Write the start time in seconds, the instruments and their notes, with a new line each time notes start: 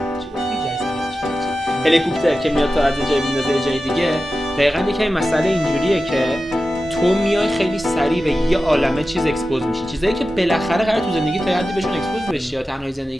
Already playing: grand piano B3 D4 G4, steel-string acoustic guitar B3 G4
0.15 steel-string acoustic guitar D4
0.34 grand piano B3 D4 G4, steel-string acoustic guitar B3, violin F#5
0.59 steel-string acoustic guitar D4
0.80 grand piano B3 D4 G4, steel-string acoustic guitar B3, violin G5
1.03 steel-string acoustic guitar D4
1.22 grand piano B3 D4 G4, steel-string acoustic guitar B3 G4
1.27 violin G5
1.48 steel-string acoustic guitar D4
1.67 grand piano B3 D4 G4, steel-string acoustic guitar B3
1.93 steel-string acoustic guitar D4
2.10 grand piano B3 D4 G4, steel-string acoustic guitar B3
2.15 violin E5
2.37 steel-string acoustic guitar D4
2.55 grand piano B3 D4 G4, steel-string acoustic guitar B3 G4
2.60 violin D5
2.80 steel-string acoustic guitar D4
3.00 grand piano B3 D4 G4, steel-string acoustic guitar B3
3.25 steel-string acoustic guitar D4
3.44 grand piano B3 D4 G4, steel-string acoustic guitar B3
3.69 steel-string acoustic guitar D4
3.88 grand piano B3 D4 G4, steel-string acoustic guitar B3 G4
3.93 violin D5
4.12 steel-string acoustic guitar D4
4.32 grand piano B3 D4 G4, steel-string acoustic guitar B3
4.56 steel-string acoustic guitar D4
4.77 grand piano B3 D4 G4, steel-string acoustic guitar B3
5.00 steel-string acoustic guitar D4
5.20 steel-string acoustic guitar E3 E4, grand piano B3 E4 A4, violin E5
5.43 steel-string acoustic guitar B3
5.64 steel-string acoustic guitar E3, grand piano B3 E4 A4
5.87 steel-string acoustic guitar B3
6.08 steel-string acoustic guitar E3, grand piano B3 E4 A4, violin D#5
6.30 steel-string acoustic guitar B3
6.51 steel-string acoustic guitar E3 E4, grand piano B3 E4 A4, violin E5
6.75 steel-string acoustic guitar B3
6.96 steel-string acoustic guitar E3, grand piano B3 E4 A4
7.18 steel-string acoustic guitar B3
7.40 steel-string acoustic guitar E3, grand piano B3 E4 A4
7.63 steel-string acoustic guitar B3
7.84 steel-string acoustic guitar E3 E4, grand piano B3 E4 A4, violin B4
8.06 steel-string acoustic guitar B3
8.27 steel-string acoustic guitar E3, grand piano B3 E4 A4
8.51 steel-string acoustic guitar B3
8.71 steel-string acoustic guitar E3, grand piano B3 E4 A4
8.96 steel-string acoustic guitar B3
9.16 steel-string acoustic guitar E3 E4, grand piano B3 E4 A4
9.40 steel-string acoustic guitar B3
9.61 steel-string acoustic guitar E3, grand piano B3 E4 A4
9.84 steel-string acoustic guitar B3
10.05 steel-string acoustic guitar E3, grand piano B3 E4 A4
10.29 steel-string acoustic guitar B3
10.50 steel-string acoustic guitar G3 D4, grand piano B3 D4 G4
10.72 steel-string acoustic guitar B3
10.94 steel-string acoustic guitar G3, grand piano B3 D4 G4, violin F#5
11.16 steel-string acoustic guitar B3
11.38 steel-string acoustic guitar G3, grand piano B3 D4 G4, violin G5
11.60 steel-string acoustic guitar B3
11.82 steel-string acoustic guitar G3 D4, grand piano B3 D4 G4
11.87 violin G5
12.04 steel-string acoustic guitar B3
12.27 steel-string acoustic guitar G3, grand piano B3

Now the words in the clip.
چی گفتی؟ جری صغیر؟ چی؟ هرچی هلیکوپتر که میاد تا از جای میندازه یه جای دیگه. دقیقا یکی مسئله اینجوریه که تو میای خیلی سریع به یه عالمه چیز expose میشی. چیزایی که بالاخره قرار تو زندگی تا یه حدی بهشون expose بشی یا تنهایی زندگی